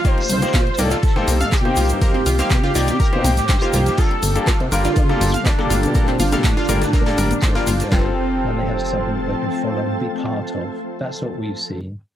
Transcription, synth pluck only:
X:1
M:4/4
L:1/16
Q:1/4=122
K:Fmix
V:1 name="Synth pluck"
F z3 F z2 F z3 f z2 F z | B C F f z F F z B z3 c F F z | F z3 F z2 F z3 f z2 F z | B C F f z F F z B z3 c F F z |
F2 z12 z2 | z16 |]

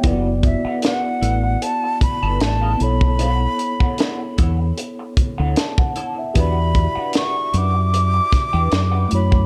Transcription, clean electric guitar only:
X:1
M:4/4
L:1/16
Q:"Swing 16ths" 1/4=76
K:Edor
V:1 name="Clean electric guitar"
[EABf] z2 [EABf] [EABf] z [EABf] z4 [EABa] z [EABf] z2 | [EAcf] z2 [EAcf] [EAcf] z [EAcf] z4 [EAcf] z2 [EAca] z | [DGBf] z2 [DGBf] [DGBf] z [DGBf] z4 [DGBg] z [DGBf] z2 |]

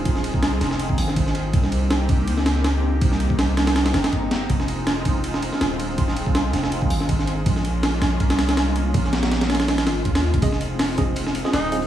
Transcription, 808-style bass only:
X:1
M:4/4
L:1/16
Q:"Swing 16ths" 1/4=162
K:Fm
V:1 name="808-style bass" clef=bass
E,,,3 C,,3 F,,,4 A,,,6 | C,,6 C,,2 D,,8 | C,,8- C,,2 G,,,6 | F,,,8- F,,,3 z E,,,4- |
E,,,3 C,,3 F,,,4 A,,,6 | B,,,6 B,,,2 C,,8 | B,,,8- B,,,2 A,,,2 E,,4 | F,,,8- F,,,3 z E,,,4 |]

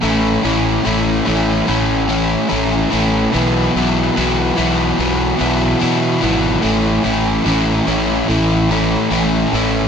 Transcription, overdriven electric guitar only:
X:1
M:4/4
L:1/8
Q:1/4=73
K:A
V:1 name="Overdriven electric guitar"
[A,,E,A,CE] [A,,E,A,CE] [A,,E,A,CE] [A,,E,A,CE] [A,,E,A,CE] [A,,E,A,CE] [A,,E,A,CE] [A,,E,A,CE] | [B,,E,F,B,E] [B,,E,F,B,E] [B,,E,F,B,E] [B,,E,F,B,E] [B,,E,F,B,E] [B,,E,F,B,E] [B,,E,F,B,E] [B,,E,F,B,E] | [A,,E,A,CE] [A,,E,A,CE] [A,,E,A,CE] [A,,E,A,CE] [A,,E,A,CE] [A,,E,A,CE] [A,,E,A,CE] [A,,E,A,CE] |]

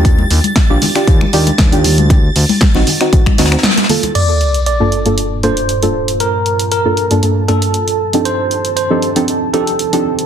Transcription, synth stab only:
X:1
M:4/4
L:1/16
Q:"Swing 16ths" 1/4=117
K:Gm
V:1 name="Synth stab"
[DFG]4- [DFG] [DFG]2 [DFG]3 [DFG] z2 [DFG]2 z | z4 z [CE^F]2 [CEF] [CEF]2 [CEF] [CEF] z2 [B,=FA]2- | [B,FA]2 z3 [G,,B,DFA]2 [G,,B,DFA]3 [G,,B,DFA] z2 [G,,B,DFA]2 z | z4 z [G,,B,DFA]2 [G,,B,DFA] [G,,B,DFA]2 [G,,B,DFA]2 z3 [F,CDEGA]- |
[F,CDEGA]4- [F,CDEGA] [F,CDEGA]2 [F,CDEGA]3 [F,CDEGA] z2 [F,CDEGA]2 z |]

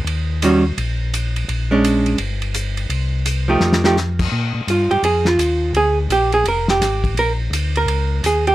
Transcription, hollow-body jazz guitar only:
X:1
M:4/4
L:1/8
Q:"Swing" 1/4=169
K:Bbmix
V:1 name="Hollow-body jazz guitar"
z2 [E,G,_D^F] z4 z | z [A,^CD]3 z4 | z3 [F,=A,EG]2 [F,A,EG] z2 | z2 F G A F3 |
A z G A B G3 | B z2 B3 A G |]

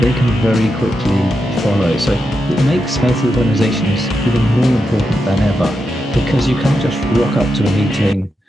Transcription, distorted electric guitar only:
X:1
M:4/4
L:1/8
Q:1/4=118
K:C#m
V:1 name="Distorted electric guitar" clef=bass
[B,,F,B,]6- [B,,F,B,] [B,,F,B,] | [C,G,C]6- [C,G,C] [C,G,C] | [C,G,C]6- [C,G,C] [C,G,C] | [C,G,C]6- [C,G,C] [C,G,C] |]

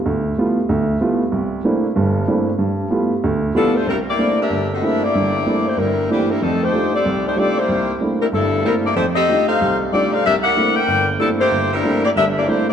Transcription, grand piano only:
X:1
M:4/4
L:1/8
Q:"Swing" 1/4=188
K:Gmix
V:1 name="Grand piano"
D,,2 [G,A,B,EF] z D,,2 [G,A,B,EF] z | C,,2 [A,_B,CDE] z [G,,,G,,]2 [A,B,CDE] z | G,,2 [G,A,B,EF] z D,,2 [G,A,B,EF] z | [K:Cmix] C,,2 [A,B,CDE] z G,,,2 [A,B,CDE] z |
[G,,,G,,]2 [A,B,CDE] z G,,,2 [A,B,CDE] z | [F,,A,]2 [G,A,D_EF] z C,,2 [G,A,DEF] z | C,,2 [A,B,CDE] z [G,,,G,,]2 [A,B,CDE] z | F,,2 [G,A,D_EF] z [C,,C,]2 [G,A,DEF] z |
C,,2 [A,B,CDE] z G,,,2 [A,B,CDE] z | G,,,2 [A,B,CDE] z [G,,,G,,]2 [A,B,CDE] z |]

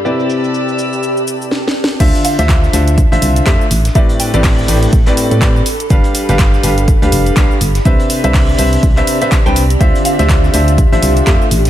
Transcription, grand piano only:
X:1
M:4/4
L:1/16
Q:"Swing 16ths" 1/4=123
K:Ddor
V:1 name="Grand piano"
[C,CEBd]12 z4 | [D,DFce]3 [D,DFce]3 [D,DFce]2 z [D,DFce]3 [A,DFce] z3 | [A,,CGBd]3 [A,,CGBd]3 [A,,CGBd]2 z [A,,CGBd]3 [CGBd] z3 | [G,DGBf]3 [G,DGBf]3 [G,DGBf]2 z [G,DGBf]3 [G,DGBf] z3 |
[C,DBce]3 [C,DBce]3 [C,DBce]2 z [C,DBce]2 [C,DBce] z [C,DBcg] z2 | [D,DFce]3 [D,DFce]3 [D,DFce]2 z [D,DFce]3 [A,DFce] z3 |]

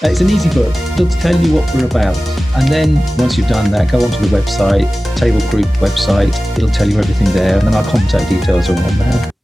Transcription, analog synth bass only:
X:1
M:4/4
L:1/16
Q:1/4=129
K:Bbmix
V:1 name="Analog synth bass" clef=bass
E,,3 E,,3 E,,3 E,,2 E,,2 E,, E,,2 | E,,3 E,,3 E,,3 E,,2 E,,2 E,, E,,2 | B,,,3 B,,,3 B,,,3 B,,,2 B,,,2 B,,, B,,,2 | B,,,3 B,,,3 B,,,3 B,,,3 B,,, B,,, B,,,2 |
E,,3 E,,3 E,,3 E,,2 E,,2 E,, E,,2 |]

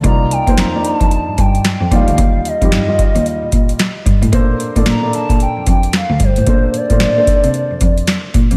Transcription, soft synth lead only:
X:1
M:4/4
L:1/8
Q:"Swing 16ths" 1/4=112
K:Bb
V:1 name="Soft synth lead"
b g b a2 g2 f- | f e6 z | z2 b a g g f c- | c d6 z |]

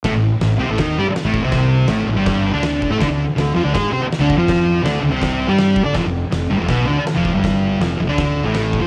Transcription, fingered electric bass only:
X:1
M:4/4
L:1/16
Q:1/4=162
K:Am
V:1 name="Fingered electric bass" clef=bass
A,,, A,,,2 z A,,,2 C,, A,,, ^D,,2 G,, z2 A,,,2 C,,- | C,,4 A,,,2 A,,, G,,,4 D,,4 A,, | D,, D,,2 z D,,2 F,, D,, ^G,,2 C, z2 D,,2 F,,- | F,,4 D,,2 D,, C,,4 G,,4 D, |
F,,, F,,,2 z F,,,2 G,,, F,,, B,,,2 D,, z2 F,,,2 G,,,- | G,,,4 F,,,2 F,,, D,,4 A,,,4 F,, |]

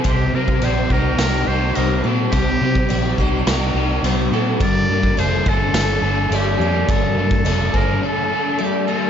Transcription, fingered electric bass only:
X:1
M:4/4
L:1/8
Q:1/4=105
K:Gm
V:1 name="Fingered electric bass" clef=bass
C,, C, B,,, C,, C,, C,, C,, B,, | C,, C, B,,, C,, C,, C,, C,, B,, | G,,, G,, F,,, G,,, G,,, G,,, G,,, F,, | G,,, G,, F,,, G,,, z4 |]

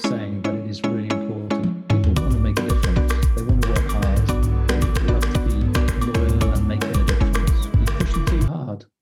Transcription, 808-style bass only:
X:1
M:4/4
L:1/16
Q:1/4=113
K:Bdor
V:1 name="808-style bass" clef=bass
z16 | B,,,3 z3 B,,,3 z F,,,2 A,,,2 B,,,2 | B,,,4- B,,, z A,,,2 B,,,3 B,,,2 z C,,2- | C,,3 z3 F,,,3 z G,,,2 E,,,2 G,,,2 |]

